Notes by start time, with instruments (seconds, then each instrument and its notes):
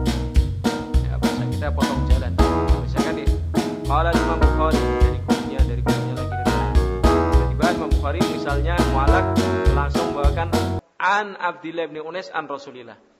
Already playing: fingered electric bass B1, reed electric piano B2 B3 D#4 A#4
0.06 snare, closed hi-hat, tambourine
0.34 fingered electric bass F#1, kick, closed hi-hat, tambourine
0.64 reed electric piano B3 D#4 A#4, snare, closed hi-hat, tambourine
0.79 muted fingered electric bass stroke
0.94 fingered electric bass B1, kick, closed hi-hat, tambourine
1.22 reed electric piano B3 D#4 A#4, snare, closed hi-hat, tambourine
1.37 fingered electric bass B2
1.51 fingered electric bass F#2, closed hi-hat, tambourine
1.66 fingered electric bass D#2
1.80 reed electric piano B3 D#4 B4, snare, closed hi-hat, tambourine
1.95 fingered electric bass C#2
2.10 fingered electric bass F#2, kick, closed hi-hat, tambourine
2.24 fingered electric bass F2
2.39 baritone saxophone E2, fingered electric bass E2, reed electric piano E3 D#4 E4 G#4, kick, snare, closed hi-hat, tambourine
2.68 fingered electric bass B1, kick, closed hi-hat, tambourine
2.96 reed electric piano D#4 E4 G#4, snare, closed hi-hat, tambourine
3.12 muted fingered electric bass stroke
3.26 fingered electric bass E2, kick, closed hi-hat, tambourine
3.54 fingered electric bass E3, reed electric piano D#4 E4 G#4, snare, closed hi-hat, tambourine
3.85 fingered electric bass B1, closed hi-hat, tambourine
4.13 fingered electric bass A#1, baritone saxophone G#2, reed electric piano D#4 E4 A#4, snare, closed hi-hat, tambourine
4.41 fingered electric bass B1, baritone saxophone F#2, reed electric piano B2 B3 D#4 A#4, kick, closed hi-hat, tambourine
4.71 baritone saxophone B2, snare, closed hi-hat, tambourine
5.00 fingered electric bass F#1, kick, closed hi-hat, tambourine
5.28 reed electric piano B3 D#4 A#4, snare, closed hi-hat, tambourine
5.44 muted fingered electric bass stroke
5.59 fingered electric bass B1, kick, closed hi-hat, tambourine
5.86 fingered electric bass B2, reed electric piano B3 D#4 A#4, snare, closed hi-hat, tambourine
6.16 fingered electric bass F#1, reed electric piano D#5, closed hi-hat, tambourine
6.32 reed electric piano F#5
6.45 fingered electric bass B1, baritone saxophone G#2, reed electric piano B3 D#4 A#4 A#5, snare, closed hi-hat, tambourine
6.61 reed electric piano G#5
6.75 fingered electric bass A#1, baritone saxophone F#2, kick, closed hi-hat, tambourine
7.03 fingered electric bass E2, baritone saxophone E2, reed electric piano E3 D#4 E4 G#4, kick, snare, closed hi-hat, tambourine
7.32 fingered electric bass B1, kick, closed hi-hat, tambourine
7.62 reed electric piano D#4 E4 G#4, snare, closed hi-hat, tambourine
7.77 muted fingered electric bass stroke
7.91 fingered electric bass E2, kick, closed hi-hat, tambourine
8.20 fingered electric bass E3, reed electric piano D#4 E4 G#4, snare, closed hi-hat, tambourine
8.49 fingered electric bass B1, closed hi-hat, tambourine
8.78 fingered electric bass B1, baritone saxophone G#2, reed electric piano D#4 E4 G#4, snare, closed hi-hat, tambourine
9.07 fingered electric bass F#2, baritone saxophone F#2, reed electric piano E4 F#4 A4, kick, snare, closed hi-hat, tambourine
9.14 reed electric piano A#4
9.36 baritone saxophone F#2, snare, closed hi-hat, tambourine
9.65 fingered electric bass C#2, kick, closed hi-hat, tambourine
9.94 reed electric piano E4 F#4 G#4, snare, closed hi-hat, tambourine
10.09 muted fingered electric bass stroke
10.24 fingered electric bass F#1, kick, closed hi-hat, tambourine
10.52 fingered electric bass F#2, reed electric piano E4 F#4 A#4, snare, closed hi-hat, tambourine